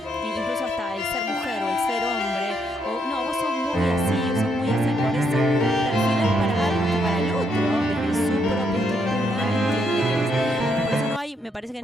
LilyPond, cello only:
\new Staff \with { instrumentName = "Cello" } { \clef bass \time 6/8 \key f \major \tempo 4. = 65 r2. | r2. | f,8 g,8 a,8 bes,8 c16 d16 c8 | bes,8 a,8 g,8 f,4. |
a,8 e,8 fis,8 g,8 a,8 bes,8 | gis,8 a,8 b,8 c8 d16 e16 d8 | }